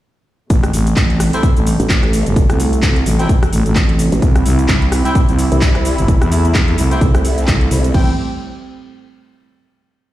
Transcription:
0.50 0.72 A1 loud
0.50 7.90 C3 medium
0.50 2.34 G3 medium
0.50 4.18 A3 loud
0.50 kick loud
0.50 closed hi-hat medium
0.50 shaker soft
0.63 cross-stick medium
0.63 closed hi-hat soft
0.63 shaker soft
0.73 0.95 A1 loud
0.73 open hi-hat loud
0.73 shaker medium
0.87 closed hi-hat medium
0.87 shaker soft
0.96 1.31 A1 medium
0.96 kick loud
0.96 clap loud
0.96 closed hi-hat medium
0.96 shaker soft
1.10 closed hi-hat soft
1.20 cross-stick medium
1.20 open hi-hat loud
1.20 shaker medium
1.33 1.44 E4 loud
1.33 1.44 A4 medium
1.33 1.44 C5 medium
1.33 1.44 G5 loud
1.33 closed hi-hat medium
1.33 shaker soft
1.43 kick loud
1.43 closed hi-hat medium
1.43 shaker soft
1.56 1.78 A1 loud
1.56 closed hi-hat soft
1.56 shaker soft
1.67 open hi-hat loud
1.67 shaker medium
1.80 2.24 A1 medium
1.80 closed hi-hat medium
1.80 shaker soft
1.89 kick loud
1.89 clap loud
1.89 closed hi-hat medium
1.89 shaker soft
2.03 cross-stick medium
2.03 closed hi-hat soft
2.13 open hi-hat loud
2.13 shaker medium
2.26 2.47 G1 medium
2.26 closed hi-hat medium
2.26 shaker soft
2.36 4.20 F#3 medium
2.36 kick loud
2.36 closed hi-hat medium
2.36 shaker soft
2.49 2.81 C2 loud
2.49 cross-stick medium
2.49 closed hi-hat soft
2.49 shaker soft
2.60 open hi-hat loud
2.60 shaker medium
2.73 closed hi-hat medium
2.73 shaker soft
2.82 3.04 C2 loud
2.82 kick loud
2.82 clap loud
2.82 closed hi-hat medium
2.82 shaker soft
2.96 closed hi-hat soft
3.06 3.28 A1 medium
3.06 open hi-hat loud
3.06 shaker medium
3.19 3.30 E4 loud
3.19 3.30 A4 medium
3.19 3.30 C5 medium
3.19 3.30 G5 loud
3.19 closed hi-hat medium
3.19 shaker soft
3.29 kick loud
3.29 closed hi-hat medium
3.29 shaker soft
3.43 cross-stick medium
3.43 closed hi-hat soft
3.43 shaker soft
3.52 3.64 A1 loud
3.52 open hi-hat loud
3.52 shaker medium
3.66 4.10 A1 loud
3.66 closed hi-hat medium
3.66 shaker soft
3.75 kick loud
3.75 clap loud
3.75 closed hi-hat medium
3.75 shaker soft
3.89 closed hi-hat soft
3.99 open hi-hat loud
3.99 shaker medium
4.12 4.21 A1 loud
4.12 closed hi-hat medium
4.12 shaker soft
4.22 4.44 C2 loud
4.22 6.06 G3 medium
4.22 7.91 E4 loud
4.22 kick loud
4.22 closed hi-hat medium
4.22 shaker soft
4.36 cross-stick medium
4.36 closed hi-hat soft
4.36 shaker soft
4.46 4.67 C2 loud
4.46 open hi-hat loud
4.46 shaker medium
4.59 closed hi-hat medium
4.59 shaker soft
4.68 5.03 C2 loud
4.68 kick loud
4.68 clap loud
4.68 closed hi-hat medium
4.68 shaker soft
4.82 closed hi-hat soft
4.92 cross-stick medium
4.92 open hi-hat loud
4.92 shaker medium
5.05 5.16 E4 loud
5.05 5.16 G4 medium
5.05 5.16 C5 medium
5.05 5.16 G5 loud
5.05 closed hi-hat medium
5.05 shaker soft
5.15 kick loud
5.15 closed hi-hat medium
5.15 shaker soft
5.29 5.50 C2 loud
5.29 closed hi-hat soft
5.29 shaker soft
5.39 open hi-hat loud
5.39 shaker medium
5.52 5.96 C2 loud
5.52 closed hi-hat medium
5.52 shaker soft
5.61 kick loud
5.61 clap loud
5.61 closed hi-hat medium
5.61 shaker soft
5.75 cross-stick medium
5.75 closed hi-hat soft
5.85 open hi-hat loud
5.85 shaker medium
5.98 6.19 G1 loud
5.98 closed hi-hat medium
5.98 shaker soft
6.08 7.93 A3 medium
6.08 kick loud
6.08 closed hi-hat medium
6.08 shaker soft
6.22 6.53 E2 loud
6.22 cross-stick medium
6.22 closed hi-hat soft
6.22 shaker soft
6.32 open hi-hat loud
6.32 shaker medium
6.45 closed hi-hat soft
6.45 shaker soft
6.54 6.76 E2 loud
6.54 kick loud
6.54 clap loud
6.54 closed hi-hat medium
6.54 shaker soft
6.68 closed hi-hat soft
6.78 7.00 C2 loud
6.78 open hi-hat loud
6.78 shaker medium
6.91 7.02 E4 loud
6.91 7.02 G4 medium
6.91 7.02 C5 medium
6.91 7.02 G5 loud
6.91 closed hi-hat medium
6.91 shaker soft
7.01 7.46 C2 medium
7.01 kick loud
7.01 closed hi-hat medium
7.01 shaker soft
7.15 cross-stick medium
7.15 closed hi-hat soft
7.15 shaker soft
7.25 open hi-hat loud
7.25 shaker medium
7.38 closed hi-hat medium
7.38 shaker soft
7.47 7.69 C2 medium
7.47 kick loud
7.47 clap loud
7.47 closed hi-hat medium
7.47 shaker soft
7.61 closed hi-hat soft
7.71 7.93 C2 loud
7.71 open hi-hat loud
7.71 shaker medium
7.84 closed hi-hat medium
7.84 shaker soft
7.94 8.16 A1 loud
7.94 8.16 A2 medium
7.94 8.16 G3 medium
7.94 8.16 C4 medium
7.94 8.12 E4 medium
7.94 8.12 A4 medium
7.94 8.12 C5 medium
7.94 8.12 G5 loud
7.94 kick loud
7.94 crash medium

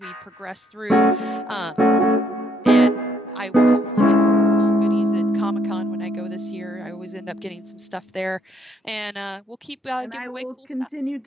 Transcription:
0.01 0.20 F#3 medium
0.01 0.20 B3 medium
0.01 0.21 D#4 medium
0.90 1.08 A3 medium
0.90 1.09 C#4 medium
0.90 1.09 F#4 medium
1.78 1.96 A3 medium
1.78 1.97 C#4 medium
1.78 1.97 F#4 medium
2.00 2.15 A3 soft
2.00 2.15 C#4 medium
2.00 2.14 F#4 medium
2.66 2.84 B3 medium
2.66 2.85 D#4 medium
2.66 2.85 G#4 medium
3.54 3.72 B3 medium
3.54 3.73 D#4 medium
3.54 3.73 G#4 medium
3.97 7.47 G#3 medium
3.97 7.50 C#4 medium
4.02 7.52 E4 medium

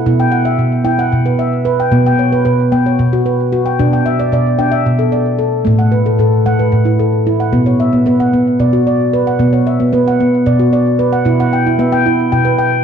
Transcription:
0.00 0.20 F#5 soft
0.06 0.48 B2 medium
0.06 0.33 E4 medium
0.20 0.60 G5 medium
0.32 0.72 F#5 medium
0.45 0.73 E5 medium
0.59 1.01 B2 medium
0.85 1.12 E4 medium
0.85 1.26 G5 medium
0.99 1.39 F#5 medium
1.12 1.75 B2 medium
1.26 1.53 B4 medium
1.39 1.79 E5 medium
1.65 1.92 B4 medium
1.80 2.05 G5 medium
1.92 2.34 B2 loud
1.92 2.19 B3 medium
2.06 2.46 G5 medium
2.19 2.59 C#5 medium
2.32 2.44 B4 medium
2.45 2.88 B2 medium
2.45 2.86 B4 medium
2.72 2.99 B3 medium
2.72 3.13 G5 medium
2.86 3.26 C#5 medium
2.99 3.62 B2 medium
3.13 3.40 F#4 medium
3.26 3.66 B4 medium
3.52 3.80 F#4 medium
3.66 3.92 G5 medium
3.79 4.21 B2 medium
3.79 4.06 D4 medium
3.93 4.33 G5 medium
4.06 4.46 E5 medium
4.20 4.32 D5 medium
4.32 4.74 B2 medium
4.32 4.73 D5 medium
4.59 4.86 D4 medium
4.59 4.99 G5 medium
4.72 5.12 E5 medium
4.86 5.49 B2 medium
4.99 5.26 A4 medium
5.12 5.53 D5 medium
5.39 5.66 A4 medium
5.65 6.08 A2 medium
5.65 5.92 A3 medium
5.79 6.19 F#5 medium
5.92 6.33 B4 medium
6.06 6.18 A4 medium
6.19 6.61 A2 medium
6.19 6.60 A4 medium
6.46 6.73 A3 medium
6.46 6.86 F#5 medium
6.59 7.00 B4 medium
6.72 7.35 A2 medium
6.85 7.13 E4 medium
6.99 7.40 A4 medium
7.27 7.53 E4 medium
7.40 7.67 F#5 soft
7.53 7.94 B2 medium
7.53 7.80 B3 medium
7.66 8.06 C#5 medium
7.80 8.20 E5 medium
7.93 8.05 B3 medium
8.06 8.32 B3 medium
8.06 8.47 B4 medium
8.20 8.60 F#5 medium
8.33 8.60 B3 medium
8.60 9.22 B2 medium
8.60 8.86 D5 medium
8.73 9.00 F#4 medium
8.87 9.27 D5 medium
9.13 9.40 B4 medium
9.27 9.67 F#5 medium
9.39 9.81 B2 medium
9.39 9.66 B3 medium
9.53 9.93 C#5 medium
9.67 10.06 E5 medium
9.80 9.91 B3 medium
9.93 10.19 B3 medium
9.93 10.33 B4 medium
10.08 10.47 F#5 medium
10.20 10.47 B3 medium
10.46 11.08 B2 medium
10.46 10.72 D5 medium
10.59 10.86 F#4 medium
10.73 11.13 D5 medium
10.99 11.26 B4 medium
11.13 11.39 F#5 medium
11.25 11.67 B2 medium
11.25 11.53 E4 medium
11.40 11.80 F#5 medium
11.53 11.91 G5 medium
11.66 11.93 E4 medium
11.79 12.20 B3 medium
11.79 12.19 E5 medium
11.92 12.31 G5 medium
12.06 12.32 E4 medium
12.32 12.83 B2 medium
12.32 12.57 G5 medium
12.45 12.72 B4 medium
12.59 12.83 G5 medium

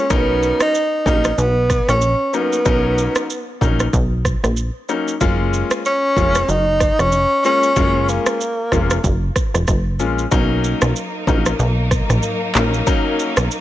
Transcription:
0.00 0.13 C#4 loud
0.10 0.53 B1 loud
0.10 0.70 F#3 medium
0.10 0.61 B3 loud
0.10 0.70 C#4 medium
0.10 0.70 D#4 loud
0.10 0.70 A#4 medium
0.10 kick loud
0.10 shaker medium
0.43 shaker medium
0.60 1.03 D#4 loud
0.60 cross-stick loud
0.60 shaker medium
0.75 shaker medium
1.06 1.33 A#1 medium
1.06 1.28 F#3 medium
1.06 1.29 A#3 medium
1.06 1.29 C#4 medium
1.06 1.29 D#4 medium
1.06 1.41 D#4 loud
1.06 kick loud
1.06 shaker medium
1.24 cross-stick medium
1.24 shaker medium
1.38 1.80 B1 loud
1.38 1.89 B3 loud
1.38 shaker medium
1.70 kick medium
1.70 cross-stick medium
1.70 shaker medium
1.88 2.15 A#1 loud
1.88 2.36 C#4 medium
1.88 cross-stick medium
1.88 shaker medium
2.01 shaker medium
2.33 2.56 F#3 medium
2.33 2.56 A#3 medium
2.33 3.62 B3 medium
2.33 2.56 C#4 medium
2.33 2.56 D#4 medium
2.33 shaker soft
2.52 shaker medium
2.65 3.08 B1 loud
2.65 3.25 F#3 medium
2.65 3.25 C#4 medium
2.65 3.25 D#4 loud
2.65 3.25 A#4 medium
2.65 kick loud
2.65 shaker medium
2.98 shaker medium
3.15 cross-stick loud
3.15 shaker medium
3.30 shaker medium
3.61 3.88 A#1 medium
3.61 3.84 F#3 medium
3.61 3.84 A#3 medium
3.61 3.84 C#4 medium
3.61 3.84 D#4 medium
3.61 kick medium
3.61 shaker soft
3.80 cross-stick medium
3.80 shaker medium
3.93 4.36 B1 loud
3.93 kick loud
3.93 shaker medium
4.25 kick medium
4.25 cross-stick medium
4.25 shaker medium
4.44 4.70 A#1 medium
4.44 cross-stick medium
4.44 shaker medium
4.57 shaker medium
4.89 5.11 F#3 medium
4.89 5.12 A#3 medium
4.89 5.12 C#4 medium
4.89 5.12 D#4 medium
4.89 shaker soft
5.08 shaker medium
5.21 5.63 F#1 loud
5.21 5.80 G#3 loud
5.21 5.80 A#3 medium
5.21 5.80 C#4 medium
5.21 5.81 F4 loud
5.21 kick loud
5.21 shaker medium
5.53 shaker medium
5.71 cross-stick loud
5.71 shaker medium
5.85 6.51 C#4 loud
5.85 shaker medium
6.16 6.43 F1 medium
6.16 6.39 G#3 medium
6.16 6.39 A#3 medium
6.16 6.39 C#4 medium
6.16 6.39 F4 medium
6.16 kick medium
6.16 shaker soft
6.35 cross-stick medium
6.35 shaker medium
6.49 6.91 F#1 loud
6.49 7.02 D#4 loud
6.49 shaker medium
6.80 kick medium
6.80 cross-stick medium
6.80 shaker medium
6.99 7.26 F1 medium
6.99 7.45 C#4 loud
6.99 cross-stick medium
6.99 shaker medium
7.12 shaker medium
7.44 7.67 G#3 medium
7.44 7.67 A#3 medium
7.44 7.67 C#4 medium
7.44 8.11 C#4 loud
7.44 7.67 F4 medium
7.44 shaker soft
7.63 shaker medium
7.76 8.19 F#1 loud
7.76 8.36 G#3 medium
7.76 8.36 A#3 medium
7.76 8.36 C#4 medium
7.76 8.36 F4 loud
7.76 kick loud
7.76 shaker medium
8.09 9.36 A#3 medium
8.09 shaker medium
8.26 cross-stick loud
8.26 shaker medium
8.41 shaker medium
8.72 8.99 F1 loud
8.72 8.94 G#3 medium
8.72 8.95 A#3 medium
8.72 8.95 C#4 medium
8.72 8.95 F4 medium
8.72 kick medium
8.72 cross-stick medium
8.72 shaker soft
8.90 cross-stick loud
8.90 shaker medium
9.04 9.31 F#1 loud
9.04 kick loud
9.04 shaker medium
9.36 kick medium
9.36 cross-stick medium
9.36 shaker medium
9.54 9.66 F1 medium
9.54 cross-stick medium
9.54 shaker medium
9.67 10.01 F#1 loud
9.67 kick medium
9.67 cross-stick medium
9.67 shaker medium
9.99 10.26 A#1 medium
9.99 10.22 G#3 medium
9.99 10.22 A#3 medium
9.99 10.22 C#4 medium
9.99 10.22 F4 medium
9.99 shaker soft
10.19 shaker medium
10.31 10.74 B1 loud
10.31 10.91 F#3 medium
10.31 13.60 F#3 medium
10.31 10.91 A#3 medium
10.31 13.60 A#3 medium
10.31 10.91 C#4 medium
10.31 13.60 D#4 medium
10.31 10.91 D#4 loud
10.31 13.60 A#4 medium
10.31 kick loud
10.31 shaker medium
10.64 shaker medium
10.81 10.93 B1 medium
10.81 cross-stick loud
10.81 shaker medium
10.96 shaker medium
11.27 11.54 A#1 loud
11.27 11.50 F#3 medium
11.27 11.50 A#3 medium
11.27 11.50 C#4 medium
11.27 11.50 D#4 medium
11.27 kick loud
11.27 shaker soft
11.46 cross-stick loud
11.46 shaker medium
11.59 12.02 B1 loud
11.59 shaker medium
11.91 kick medium
11.91 cross-stick medium
11.91 shaker medium
12.09 12.21 A#1 loud
12.09 cross-stick medium
12.09 mid tom loud
12.09 shaker medium
12.23 shaker medium
12.55 12.82 A#1 loud
12.55 12.77 F#3 medium
12.55 12.78 A#3 medium
12.55 12.78 C#4 medium
12.55 12.78 D#4 medium
12.55 clap medium
12.55 shaker soft
12.74 shaker medium
12.87 13.46 F#3 loud
12.87 13.46 A#3 medium
12.87 13.46 C#4 medium
12.87 13.46 D#4 loud
12.87 kick loud
12.87 shaker medium
13.19 shaker medium
13.37 13.49 B1 medium
13.37 cross-stick loud
13.37 shaker medium
13.51 shaker medium

